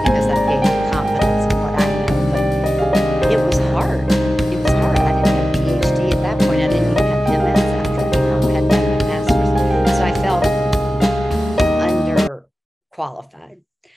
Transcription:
Already playing: grand piano D#4 G4 G#4 A#4 C5 D#5 F5 G5 A#5
0.05 upright bass G#1, grand piano G#3 A#3 C4 C5 G#5, kick, closed hi-hat
0.21 closed hi-hat
0.33 grand piano D5 A#5, closed hi-hat
0.47 grand piano C5 G#5
0.62 grand piano A#4 G5, snare, closed hi-hat
0.93 upright bass G#1, kick, closed hi-hat
1.05 grand piano A#4 G5, closed hi-hat
1.19 upright bass G#1, grand piano G#4 D#5, kick, closed hi-hat
1.50 kick, closed hi-hat
1.77 grand piano G4 D5, snare, closed hi-hat
2.08 upright bass C2, grand piano D#3 C4 D4, kick, open hi-hat
2.35 grand piano G4 D5, closed hi-hat
2.52 closed hi-hat
2.64 grand piano G4 D#5, closed hi-hat
2.78 grand piano G#4 F5
2.93 grand piano D#3 C4 D4 G4 D#5, snare, closed hi-hat
3.22 upright bass C2, grand piano D#4 C5, kick, closed hi-hat
3.38 closed hi-hat
3.52 upright bass C2, kick, closed hi-hat
3.81 closed hi-hat
4.08 grand piano D#4 C5, snare, closed hi-hat
4.39 upright bass A#1, kick, snare, open hi-hat
4.65 upright bass C2, grand piano G4 D#5, kick, closed hi-hat
4.82 closed hi-hat
4.94 grand piano A#4 G5, kick, closed hi-hat
5.23 grand piano D#3 C4 G4 D5 D#5, snare, closed hi-hat
5.54 upright bass C2, kick, closed hi-hat
5.67 grand piano F4 D5, closed hi-hat
5.81 upright bass C2, grand piano D#4 C5, kick, closed hi-hat
6.11 kick, closed hi-hat
6.39 grand piano D#3 C4 D4 D#4 C5, snare, closed hi-hat
6.67 upright bass A#1, grand piano F4 D5, open hi-hat
6.96 upright bass C2, grand piano G#4 D#5, kick, closed hi-hat
7.26 grand piano G#3 D#4 G4 A#4 G5, closed hi-hat
7.40 grand piano G#4 F5
7.54 grand piano G#4 D#5, snare, closed hi-hat
7.85 upright bass C2, kick, closed hi-hat
7.98 grand piano G4 D#5, closed hi-hat
8.12 upright bass C2, grand piano D#4 C5, kick, closed hi-hat
8.42 grand piano G3 G#3 D#4, closed hi-hat
8.70 grand piano G#4 D#5, snare, closed hi-hat
9.00 upright bass A#1, kick, open hi-hat
9.27 upright bass C2, grand piano G3 G#3 D#4 G#4 F5, kick, closed hi-hat
9.55 grand piano C5 G#5, closed hi-hat
9.70 grand piano A#4 G5
9.85 grand piano G#4 F5, snare, closed hi-hat
10.15 upright bass C2, kick, closed hi-hat
10.28 grand piano G#4 F5, closed hi-hat
10.42 upright bass C2, grand piano G#4 D#5, kick, closed hi-hat
10.73 kick, closed hi-hat
11.00 grand piano G#4 F5, snare, closed hi-hat
11.30 upright bass D2, snare, open hi-hat
11.58 upright bass D#2, grand piano G3 A#3 D#4 G4 D#5, kick, closed hi-hat
11.89 closed hi-hat
12.16 grand piano G4 D#5, snare, closed hi-hat

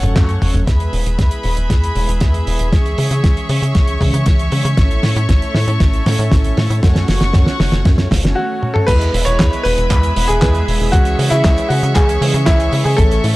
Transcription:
Already playing: grand piano C#4, string section A4 C#5 F#5 C#6
0.03 analog synth bass F#1, analog polysynth F#3 A3 C#4 A4, closed hi-hat, mid tom
0.16 analog synth bass F#2, kick, snare, clap, closed hi-hat, mid tom
0.29 closed hi-hat
0.42 analog synth bass F#1, mid tom, open hi-hat
0.54 analog synth bass F#1, closed hi-hat, mid tom
0.67 analog synth bass E2, string section G#4 B4 E5 B5, kick, snare, closed hi-hat
0.80 closed hi-hat
0.93 analog synth bass E1, open hi-hat
1.06 analog synth bass E1, closed hi-hat
1.19 analog synth bass E2, kick, snare, closed hi-hat
1.31 closed hi-hat
1.43 analog synth bass E1, open hi-hat
1.57 analog synth bass E1, closed hi-hat
1.70 analog synth bass E2, kick, snare, closed hi-hat
1.84 closed hi-hat
1.95 analog synth bass E1, analog polysynth G#3 B3 E4 B4, open hi-hat
2.08 analog synth bass E1, closed hi-hat
2.20 analog synth bass E2, kick, snare, closed hi-hat
2.34 closed hi-hat
2.47 analog synth bass E1, open hi-hat
2.59 analog synth bass E1, closed hi-hat
2.73 analog synth bass C#2, analog polysynth G#3, string section C#5 C#6, kick, snare, closed hi-hat
2.86 closed hi-hat
2.98 analog synth bass C#3, open hi-hat
3.11 analog synth bass C#3, closed hi-hat
3.24 analog synth bass C#2, kick, snare, closed hi-hat
3.37 closed hi-hat
3.49 analog synth bass C#3, open hi-hat
3.62 analog synth bass C#3, closed hi-hat
3.75 analog synth bass C#2, kick, snare, closed hi-hat
3.88 closed hi-hat
4.01 analog synth bass C#3, analog polysynth E3 G#3 C#4 G#4, kick, open hi-hat
4.14 analog synth bass C#3, closed hi-hat
4.26 analog synth bass C#2, kick, snare, closed hi-hat
4.39 closed hi-hat
4.52 analog synth bass C#3, open hi-hat
4.65 analog synth bass C#3, closed hi-hat
4.77 analog synth bass A1, analog polysynth A3 C#4 E4 C#5, string section A4, kick, snare, closed hi-hat
4.91 closed hi-hat
5.03 analog synth bass A2, snare, open hi-hat
5.16 analog synth bass A2, closed hi-hat
5.29 analog synth bass A1, kick, snare, closed hi-hat
5.42 closed hi-hat
5.55 analog synth bass A2, snare, open hi-hat
5.68 analog synth bass A2, closed hi-hat
5.80 analog synth bass A1, kick, snare, closed hi-hat
5.93 closed hi-hat
6.06 analog synth bass A2, analog polysynth A3 C#4 E4 C#5, snare, open hi-hat
6.19 analog synth bass A2, closed hi-hat
6.31 analog synth bass A1, kick, snare, closed hi-hat
6.44 closed hi-hat
6.57 analog synth bass A2, snare, open hi-hat
6.70 analog synth bass A2, closed hi-hat
6.83 analog synth bass F#2, analog polysynth A3 C#4 F#4 C#5, string section F#5 C#6, kick, snare, closed hi-hat
6.96 snare, closed hi-hat
7.08 analog synth bass F#1, snare, open hi-hat
7.21 analog synth bass F#1, snare, closed hi-hat
7.33 analog synth bass F#2, kick, snare, closed hi-hat
7.46 snare, closed hi-hat
7.60 analog synth bass F#1, snare, open hi-hat
7.72 analog synth bass F#1, snare, closed hi-hat
7.85 analog synth bass F#2, kick, snare, closed hi-hat
7.98 snare, closed hi-hat
8.11 analog synth bass F#1, kick, snare, open hi-hat
8.23 analog synth bass F#1, analog polysynth A3 C#4 F#4 C#5, snare, closed hi-hat
8.35 grand piano F#4
8.63 high tom
8.74 grand piano A4, mid tom
8.87 analog synth bass E2, analog polysynth G#3 B3 E4 B4, string section G#4 B4 E5 B5, grand piano B4, kick, closed hi-hat, crash, cabasa
9.01 closed hi-hat, cabasa
9.14 analog synth bass E1, open hi-hat
9.25 analog synth bass E1, grand piano C#5, closed hi-hat, cabasa
9.39 analog synth bass E2, kick, snare, clap, closed hi-hat, cabasa
9.52 closed hi-hat, cabasa
9.63 analog synth bass E1, grand piano B4, open hi-hat
9.78 analog synth bass E1, closed hi-hat, cabasa
9.90 analog synth bass E2, kick, clap, closed hi-hat, cabasa
10.03 closed hi-hat, cabasa
10.16 analog synth bass E1, analog polysynth G#3 B3 E4 B4, open hi-hat
10.28 analog synth bass E1, grand piano G#4, closed hi-hat, cabasa
10.42 analog synth bass E2, kick, snare, clap, closed hi-hat, cabasa
10.55 closed hi-hat, cabasa
10.68 analog synth bass E1, open hi-hat
10.79 analog synth bass E1, cabasa
10.92 analog synth bass C#2, analog polysynth E3 G#3 C#4 G#4, grand piano F#4, string section C#5 C#6, kick, closed hi-hat, cabasa
11.05 closed hi-hat, cabasa
11.19 analog synth bass C#3, open hi-hat
11.30 analog synth bass C#3, grand piano E4, closed hi-hat, cabasa
11.44 analog synth bass C#2, kick, snare, clap, closed hi-hat, cabasa
11.57 closed hi-hat, cabasa
11.69 analog synth bass C#3, grand piano F#4, open hi-hat
11.83 analog synth bass C#3, closed hi-hat, cabasa
11.94 analog synth bass C#2, grand piano G#4, kick, clap, closed hi-hat, cabasa
12.09 closed hi-hat, cabasa
12.21 analog synth bass C#3, analog polysynth E3 G#3 C#4 G#4, open hi-hat
12.34 analog synth bass C#3, closed hi-hat, cabasa
12.45 analog synth bass C#2, grand piano E4, kick, snare, clap, closed hi-hat, cabasa
12.60 closed hi-hat, cabasa
12.73 analog synth bass C#3, open hi-hat
12.84 analog synth bass C#3, grand piano G#4, cabasa
12.97 analog synth bass A1, analog polysynth E3 A3 C#4 A4, string section A3, grand piano A4, kick, closed hi-hat, cabasa
13.11 closed hi-hat, cabasa
13.24 analog synth bass A2, open hi-hat

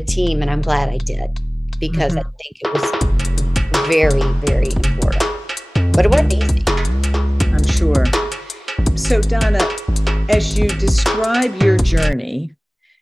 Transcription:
0.08 808-style bass D#1
0.27 closed hi-hat
0.63 closed hi-hat
1.00 closed hi-hat
1.36 closed hi-hat
1.73 closed hi-hat
2.10 closed hi-hat
2.65 snare
2.75 snare
2.83 snare
2.93 snare
3.01 808-style bass F1, kick, closed hi-hat
3.20 closed hi-hat, struck metal
3.25 closed hi-hat
3.38 closed hi-hat
3.56 kick, closed hi-hat, struck metal
3.74 snare, closed hi-hat
3.85 struck metal
3.92 closed hi-hat
4.03 808-style bass F1
4.11 closed hi-hat
4.21 snare
4.47 808-style bass F1, kick, closed hi-hat, struck metal
4.65 closed hi-hat
4.71 closed hi-hat
4.76 kick
4.84 closed hi-hat, struck metal
5.02 kick, closed hi-hat
5.12 struck metal
5.20 snare, closed hi-hat
5.49 struck metal
5.57 closed hi-hat
5.75 808-style bass F2, struck metal
5.94 808-style bass C#2, kick, closed hi-hat
6.12 closed hi-hat, struck metal
6.18 closed hi-hat
6.31 closed hi-hat
6.41 struck metal
6.49 kick, closed hi-hat
6.67 808-style bass F1, snare, closed hi-hat
6.77 struck metal
6.85 808-style bass C#2, closed hi-hat
7.04 closed hi-hat, struck metal
7.14 snare
7.40 808-style bass C#2, kick, closed hi-hat, struck metal
7.59 closed hi-hat
7.64 closed hi-hat
7.69 kick, struck metal
7.77 closed hi-hat
7.95 kick, closed hi-hat
8.05 struck metal
8.13 snare, closed hi-hat
8.32 closed hi-hat, struck metal
8.50 closed hi-hat
8.68 struck metal
8.79 808-style bass G#1
8.86 808-style bass G#1, kick, closed hi-hat
9.05 closed hi-hat, struck metal
9.10 closed hi-hat
9.23 closed hi-hat
9.41 kick, closed hi-hat, struck metal
9.60 snare, closed hi-hat
9.70 struck metal
9.78 closed hi-hat
9.88 808-style bass G#1
9.96 closed hi-hat
10.07 snare, struck metal
10.33 808-style bass G#1, kick, closed hi-hat, struck metal
10.51 closed hi-hat
10.56 closed hi-hat
10.62 kick
10.69 closed hi-hat, struck metal
10.88 kick, closed hi-hat
10.98 struck metal
11.06 snare, closed hi-hat
11.24 closed hi-hat
11.34 struck metal
11.42 closed hi-hat
11.61 808-style bass G#2, struck metal
11.79 808-style bass D#1, kick, closed hi-hat
11.97 closed hi-hat, struck metal
12.00 closed hi-hat, struck metal
12.03 struck metal
12.05 struck metal

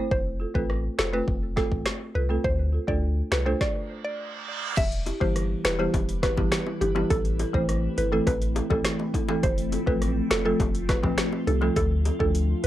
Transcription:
0.11 sub bass F1, synth pluck C5, kick
0.40 marimba F4 A4
0.54 sub bass A1, marimba A3 C4 F4 A4, synth pluck B4, kick
0.70 cross-stick
0.98 sub bass F1, marimba F4 C5, synth pluck A4, finger snap, snare
1.13 marimba A3 C4 F4 B4, synth pluck B4
1.28 sub bass F1, kick
1.56 marimba A3 C4 F4 A4, synth pluck A4, kick, snare
1.72 sub bass A1, kick
1.86 finger snap, snare
2.15 sub bass C2, marimba F4 A4, synth pluck B4
2.29 marimba A3 C4 F4 A4
2.44 sub bass D2, synth pluck C5, kick
2.73 marimba F4 A4
2.87 sub bass D2, marimba A3 D4 F4 A4, synth pluck D5, kick
3.31 sub bass C2, marimba F4 A4, synth pluck B4, finger snap, snare
3.46 marimba A3 D4 F4 A4, synth pluck C5
3.61 synth pluck D5, kick, snare, reverse cymbal
4.05 synth pluck D5
4.77 sub bass E1, ambient pad E3 E4 G4 B4, synth pluck E5, kick, closed hi-hat, crash, high bongo
4.92 closed hi-hat
5.06 marimba E4 G4, closed hi-hat, high bongo
5.20 sub bass G1, marimba E3 G3 B3 E4 G4, synth pluck C5, kick
5.36 cross-stick, closed hi-hat
5.64 sub bass E1, marimba E4 G4, synth pluck B4, finger snap, snare, closed hi-hat
5.79 marimba E3 G3 B3 E4 G4, synth pluck C5
5.94 sub bass E1, kick, closed hi-hat, high bongo
6.09 closed hi-hat
6.22 marimba E4 G4, synth pluck B4, kick, snare, closed hi-hat, high bongo
6.37 sub bass G1, marimba E3 G3 B3 E4 G4, kick, high bongo
6.52 finger snap, snare, closed hi-hat
6.66 high bongo
6.81 sub bass G1, marimba E4 G4, synth pluck G4, closed hi-hat, low bongo
6.95 marimba E3 G3 B3 E4 G4, high bongo
7.10 sub bass A1, ambient pad A3 C4, synth pluck A4, kick, closed hi-hat, high bongo
7.25 closed hi-hat
7.39 marimba E4 A4, closed hi-hat, high bongo
7.53 sub bass A1, marimba E3 A3 C4 E4 C5, synth pluck C5, kick
7.69 cross-stick, closed hi-hat
7.97 sub bass G1, marimba E4 A4, synth pluck B4, closed hi-hat
8.12 marimba E3 A3 C4 E4 A4, synth pluck A4
8.27 sub bass A1, synth pluck B4, kick, closed hi-hat, high bongo
8.42 closed hi-hat
8.55 marimba E4 A4, closed hi-hat, high bongo
8.70 sub bass A1, marimba E3 A3 C4 E4 A4, synth pluck A4, kick, high bongo
8.85 finger snap, snare, closed hi-hat
8.99 high bongo
9.14 marimba E4 A4, kick, closed hi-hat, low bongo
9.28 marimba E3 A3 C4 E4 A4, high bongo
9.43 sub bass F1, ambient pad F4, synth pluck C5, kick, closed hi-hat, high bongo
9.58 closed hi-hat
9.72 marimba F4 A4, closed hi-hat, high bongo
9.87 sub bass A1, marimba F3 A3 C4 F4 A4, synth pluck B4, kick
10.02 cross-stick, closed hi-hat
10.30 sub bass F1, marimba F4 A4, synth pluck A4, finger snap, snare, closed hi-hat
10.45 marimba F3 A3 C4 F4 A4, synth pluck A4
10.60 sub bass F1, kick, closed hi-hat, high bongo
10.75 closed hi-hat
10.88 marimba F4 A4, synth pluck B4, kick, snare, closed hi-hat, high bongo
11.03 sub bass A1, marimba F3 A3 C4 F4 B4, kick, high bongo
11.18 finger snap, snare, closed hi-hat
11.32 high bongo
11.47 sub bass C2, marimba F4 G4, synth pluck A4, closed hi-hat, low bongo
11.61 marimba F3 A3 C4 F4 A4, high bongo
11.76 sub bass D2, ambient pad D3 D4 A4, synth pluck A4, kick, closed hi-hat, high bongo
12.05 marimba F4 A4, closed hi-hat, high bongo
12.19 sub bass D2, marimba F3 A3 D4 F4 A4, synth pluck A4, kick
12.35 closed hi-hat
12.63 marimba F4

